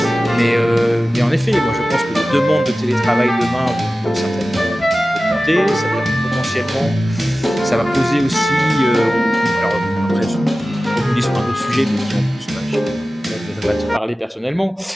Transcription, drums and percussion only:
0.00 ride
0.25 kick, crash
0.38 hi-hat pedal
0.64 kick
0.77 ride
1.15 hi-hat pedal, ride
1.40 ride
1.53 ride
1.90 hi-hat pedal, ride
2.15 snare, ride
2.66 hi-hat pedal, ride
2.91 ride
3.03 ride
3.41 hi-hat pedal, ride
3.66 snare
3.79 ride
4.16 hi-hat pedal, ride
4.41 kick, ride
4.53 snare, ride
4.79 kick
4.91 hi-hat pedal, ride
5.16 ride
5.68 hi-hat pedal, ride
6.06 ride
6.32 snare
6.44 hi-hat pedal, ride
6.68 snare, ride
7.19 hi-hat pedal, ride
7.43 snare, ride
7.57 ride
7.94 hi-hat pedal, ride
8.20 kick, ride
8.32 ride
8.58 snare
8.70 hi-hat pedal, ride
8.94 snare, ride
9.33 snare
9.45 snare, hi-hat pedal, ride
9.71 kick, ride
9.84 high tom
9.96 high tom
10.10 high tom
10.22 hi-hat pedal, mid tom
10.34 mid tom
10.47 snare
10.59 kick, crash
10.72 snare
10.84 snare, ride
10.97 hi-hat pedal, ride
11.22 ride
11.35 ride
11.60 snare
11.73 hi-hat pedal, ride
11.85 snare
11.97 snare, ride
12.10 ride
12.48 hi-hat pedal, ride
12.74 ride
12.86 ride
13.24 hi-hat pedal, ride
13.62 ride

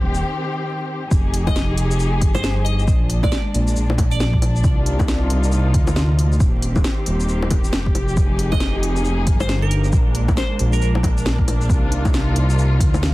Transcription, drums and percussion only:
0.15 shaker
1.11 kick, shaker
1.34 open hi-hat
1.47 kick, low bongo, shaker
1.56 snare, shaker
1.77 open hi-hat
1.91 shaker
2.00 shaker
2.22 kick, open hi-hat
2.35 low bongo, shaker
2.44 snare, shaker
2.66 open hi-hat
2.79 shaker
2.88 kick, shaker
3.10 open hi-hat
3.23 kick, low bongo, shaker
3.32 snare, shaker
3.54 open hi-hat
3.68 shaker
3.76 shaker
3.90 low bongo
3.98 kick, open hi-hat, low bongo
4.12 shaker
4.20 snare, shaker
4.33 kick
4.42 open hi-hat, low bongo
4.56 shaker
4.64 kick, shaker
4.86 open hi-hat
4.99 kick, low bongo, shaker
5.08 snare, shaker
5.30 open hi-hat
5.44 shaker
5.52 shaker
5.74 kick, open hi-hat
5.87 low bongo, shaker
5.96 snare, shaker
6.19 open hi-hat
6.32 shaker
6.40 kick, shaker
6.62 open hi-hat
6.76 kick, low bongo, shaker
6.84 snare, shaker
7.06 open hi-hat
7.20 shaker
7.29 shaker
7.42 low bongo
7.50 kick, open hi-hat, low bongo
7.64 shaker
7.73 snare, shaker
7.86 kick
7.95 open hi-hat, low bongo
8.08 shaker
8.17 kick, shaker
8.39 open hi-hat
8.52 kick, low bongo, shaker
8.60 snare, shaker
8.83 open hi-hat
8.96 shaker
9.05 shaker
9.27 kick, open hi-hat
9.40 low bongo, shaker
9.49 snare, shaker
9.71 open hi-hat
9.84 shaker
9.93 kick, shaker
10.15 open hi-hat
10.28 kick, low bongo, shaker
10.37 snare, shaker
10.59 open hi-hat
10.73 shaker
10.82 shaker
10.95 low bongo
11.03 kick, open hi-hat, low bongo
11.18 shaker
11.26 snare, shaker
11.39 kick
11.48 open hi-hat, low bongo
11.61 shaker
11.70 kick, shaker
11.92 open hi-hat
12.05 kick, low bongo, shaker
12.14 snare, shaker
12.36 open hi-hat
12.50 shaker
12.59 shaker
12.80 kick, open hi-hat
12.94 low bongo, shaker
13.03 snare, shaker

